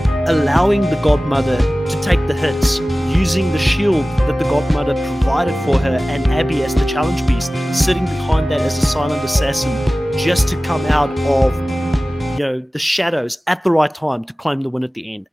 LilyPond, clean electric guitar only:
\new Staff \with { instrumentName = "Clean electric guitar" } { \time 4/4 \key f \minor \tempo 4 = 116 <f, aes'>8 c'8 aes'8 c'8 aes'8 c'8 aes'8 c'8 | <f, aes'>8 c'8 aes'8 c'8 aes'8 c'8 aes'8 c'8 | <c g'>8 f'8 g'8 f'8 g'8 f'4 f'8 | <c g'>8 f'8 g'8 f'8 f'16 g'16 f'8 g'8 f'8 |
<f, aes'>8 c'8 aes'8 c'8 aes'8 c'8 aes'8 c'8 | <f, aes'>8 c'8 aes'8 c'8 aes'8 c'8 aes'8 c'8 | }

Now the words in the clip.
allowing the godmother to take the hits, using the shield that the godmother provided for her, and Abby as the challenge beast, sitting behind that as a silent assassin, just to come out of you know the shadows at the right time to claim the win at the end.